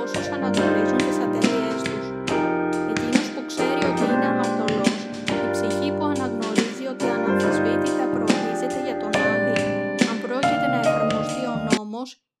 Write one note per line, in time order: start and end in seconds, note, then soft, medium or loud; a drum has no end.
0.00 0.57 G3 medium
0.00 0.42 D4 medium
0.00 0.16 F4 medium
0.00 0.42 A#4 medium
0.00 0.14 C5 medium
0.14 0.37 G1 medium
0.14 0.40 F4 medium
0.14 0.39 D5 medium
0.14 kick medium
0.14 closed hi-hat medium
0.41 0.56 G2 medium
0.41 0.82 D4 soft
0.41 0.81 A#4 medium
0.54 0.95 G1 medium
0.54 1.35 G3 medium
0.54 1.35 D#4 medium
0.54 kick medium
0.54 closed hi-hat medium
0.59 1.36 F4 medium
0.59 1.36 C5 medium
1.00 kick medium
1.00 closed hi-hat medium
1.26 1.41 A#1 medium
1.42 1.66 C2 medium
1.42 2.21 C3 medium
1.42 2.21 C4 medium
1.42 2.22 E4 medium
1.42 finger snap medium
1.42 snare loud
1.42 closed hi-hat medium
1.46 2.22 A#4 medium
1.69 1.84 G#1 medium
1.69 snare soft
1.84 2.30 C2 medium
1.84 kick loud
1.84 closed hi-hat medium
2.27 2.88 F1 loud
2.27 3.46 F3 medium
2.27 3.46 D#4 medium
2.27 3.47 G4 medium
2.27 3.47 G#4 medium
2.27 kick medium
2.27 closed hi-hat medium
2.32 3.47 A#4 medium
2.73 closed hi-hat medium
2.97 muted fingered electric bass stroke soft
2.97 kick medium
3.13 finger snap medium
3.13 snare medium
3.13 closed hi-hat medium
3.57 3.80 F1 medium
3.57 3.80 F3 medium
3.57 3.80 D#4 medium
3.57 3.80 G4 medium
3.57 3.81 G#4 medium
3.57 3.81 A#4 medium
3.57 closed hi-hat medium
3.82 4.03 F2 medium
3.82 4.00 F3 medium
3.82 4.00 D#4 medium
3.82 4.00 G4 medium
3.82 4.01 G#4 medium
3.82 4.01 A#4 medium
3.82 kick medium
3.97 5.17 A#2 medium
3.97 5.18 G#3 medium
3.97 closed hi-hat medium
4.01 4.38 A#1 medium
4.01 5.18 D4 medium
4.01 5.18 G4 medium
4.01 4.09 B4 medium
4.09 5.22 C5 loud
4.44 closed hi-hat medium
4.68 4.83 C2 medium
4.68 kick medium
4.84 finger snap medium
4.84 snare loud
4.84 closed hi-hat medium
5.12 5.26 G#1 medium
5.12 snare soft
5.27 6.25 G1 medium
5.27 6.85 G3 medium
5.27 6.85 D4 medium
5.27 6.86 F4 medium
5.27 kick loud
5.27 closed hi-hat medium
5.31 6.86 A#4 medium
5.70 closed hi-hat medium
6.16 closed hi-hat medium
6.41 muted fingered electric bass stroke soft
6.41 snare soft
6.56 finger snap medium
6.56 snare medium
6.56 closed hi-hat medium
7.00 7.23 G1 medium
7.00 7.23 G3 medium
7.00 7.23 D4 medium
7.00 7.24 F4 medium
7.00 7.24 A#4 medium
7.00 closed hi-hat medium
7.26 7.45 G2 medium
7.26 7.42 G3 medium
7.26 7.43 D4 medium
7.26 7.43 F4 medium
7.26 7.44 C5 medium
7.40 7.80 G1 medium
7.40 8.21 G3 medium
7.40 8.21 D#4 medium
7.40 closed hi-hat medium
7.45 8.22 F4 medium
7.45 8.22 C5 medium
7.86 muted fingered electric bass stroke soft
7.86 closed hi-hat medium
8.13 8.27 G1 medium
8.28 8.52 F1 medium
8.28 9.07 F3 medium
8.28 9.07 D4 medium
8.28 9.07 G4 medium
8.28 9.08 G#4 medium
8.28 finger snap medium
8.28 snare loud
8.28 closed hi-hat medium
8.70 9.09 F1 medium
8.70 closed hi-hat medium
9.13 9.74 A#1 loud
9.13 9.75 G3 medium
9.13 9.75 G#3 soft
9.13 9.75 C4 soft
9.13 9.75 D4 medium
9.13 10.47 D5 medium
9.13 kick loud
9.13 closed hi-hat medium
9.56 kick medium
9.56 closed hi-hat medium
9.84 muted fingered electric bass stroke soft
9.99 finger snap medium
9.99 snare loud
9.99 closed hi-hat medium
10.43 10.65 C2 medium
10.43 11.03 D#3 medium
10.43 11.04 A#3 soft
10.43 11.04 D4 medium
10.43 10.87 F5 loud
10.43 kick medium
10.43 closed hi-hat medium
10.68 10.88 C3 medium
10.84 11.23 D2 medium
10.84 11.77 D#5 loud
10.84 closed hi-hat medium
11.11 kick medium
11.29 closed hi-hat medium
11.55 11.69 D#2 medium
11.70 finger snap medium
11.70 snare loud
11.70 closed hi-hat medium